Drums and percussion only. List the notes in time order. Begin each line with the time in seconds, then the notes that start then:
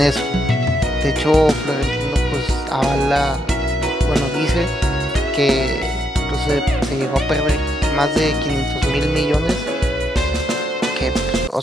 0.00 closed hi-hat
0.16 snare
0.34 high tom
0.49 mid tom
0.67 floor tom
0.82 kick, closed hi-hat
1.01 closed hi-hat
1.16 closed hi-hat
1.34 kick, closed hi-hat
1.49 snare
1.67 closed hi-hat
1.83 kick, closed hi-hat
2.01 closed hi-hat
2.16 kick, closed hi-hat
2.34 closed hi-hat
2.49 kick, closed hi-hat
2.67 closed hi-hat
2.83 snare
3.01 closed hi-hat
3.16 open hi-hat
3.34 closed hi-hat
3.49 kick, closed hi-hat
3.68 closed hi-hat
3.83 closed hi-hat
4.01 kick, closed hi-hat
4.16 snare
4.34 closed hi-hat
4.49 kick, closed hi-hat
4.67 closed hi-hat
4.82 kick, closed hi-hat
5.00 closed hi-hat
5.15 kick, closed hi-hat
5.34 closed hi-hat
5.49 snare
5.67 closed hi-hat
5.82 open hi-hat
6.01 closed hi-hat
6.16 kick, closed hi-hat
6.34 closed hi-hat
6.49 closed hi-hat
6.67 kick, closed hi-hat
6.82 snare
7.01 closed hi-hat
7.16 kick, closed hi-hat
7.34 closed hi-hat
7.49 kick, closed hi-hat
7.67 closed hi-hat
7.82 kick, closed hi-hat
8.01 closed hi-hat
8.16 snare
8.34 closed hi-hat
8.49 open hi-hat
8.68 closed hi-hat
8.83 kick, closed hi-hat
9.01 closed hi-hat
9.16 closed hi-hat
9.34 kick, closed hi-hat
9.49 snare
9.67 closed hi-hat
9.82 kick, closed hi-hat
10.00 closed hi-hat
10.16 kick, snare
10.34 snare
10.49 snare
10.82 snare
11.15 snare
11.34 snare